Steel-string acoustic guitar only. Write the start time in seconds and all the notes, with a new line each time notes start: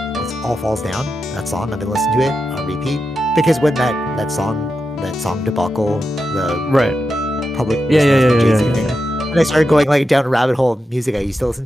Already playing: D2 D3 A3 D4 F#4
0.17 B3
0.30 D4
0.46 D3 F#4
0.76 B3
0.93 D4
1.07 E4
1.23 F#4
1.38 D2 F#4
1.68 A3
1.97 D4
2.26 D3 F#4
2.57 D4
2.86 F#4
3.16 D2
3.46 A3
3.77 D4
4.06 D3 D4
4.38 D4
4.70 D4
4.98 D2 E4
5.13 F#4
5.29 A3
5.59 D4
5.87 D3 E4
6.01 F#4
6.20 D4
6.48 F#4
6.78 D2 F#4
7.09 A3
7.38 D4
7.67 D3 F#4
7.99 D4
8.28 F#4
8.58 D2 E4
8.74 F#4
8.89 A3
9.19 D4
9.48 D3 F#4
9.78 D4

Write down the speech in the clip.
what's all falls down? That song I've been listening to it on repeat because when that that song that song debacle the Right. public Yeah. Yeah. Yeah. Yeah. Yeah. thing, yeah. and I started going like down a rabbit hole of music I used to listen